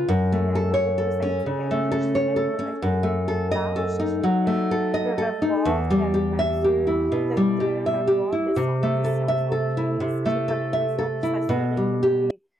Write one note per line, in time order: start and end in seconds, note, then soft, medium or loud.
0.08 1.40 F#2 medium
0.32 1.33 A3 medium
0.55 0.73 A4 medium
0.74 1.77 C#5 medium
0.98 1.90 A4 medium
1.22 2.24 C#4 medium
1.46 2.47 C#3 medium
1.71 2.71 A3 medium
1.91 2.35 A4 medium
2.15 2.83 C#5 medium
2.36 2.82 A4 medium
2.59 2.82 C#4 medium
2.83 4.19 F#2 medium
3.03 3.99 A3 medium
3.28 3.51 A4 medium
3.51 4.59 D#5 medium
3.76 4.70 A4 medium
3.99 5.06 D#4 medium
4.23 5.29 F#3 medium
4.47 5.53 A3 medium
4.71 5.17 A4 medium
4.94 5.65 D#5 medium
5.18 5.65 A4 medium
5.42 5.65 D#4 medium
5.65 7.08 E2 medium
5.90 7.00 G3 medium
6.14 6.63 G4 medium
6.39 7.49 E5 medium
6.65 7.59 G4 medium
6.87 7.97 E4 soft
7.12 8.21 B2 medium
7.37 8.46 G3 medium
7.60 8.06 G4 medium
7.86 8.58 E5 medium
8.08 8.57 G4 medium
8.33 8.57 E4 medium
8.56 9.96 C3 medium
8.83 9.89 A3 medium
9.04 9.50 A4 medium
9.28 10.36 E5 medium
9.52 10.47 A4 medium
9.77 10.86 E4 soft
10.00 11.47 C3 medium
10.25 11.38 A3 medium
10.48 10.97 A4 medium
10.73 11.51 E5 medium
10.99 11.51 A4 soft
11.23 11.50 E4 soft
11.49 12.31 B2 medium
11.77 12.31 G3 soft
12.03 12.31 G4 soft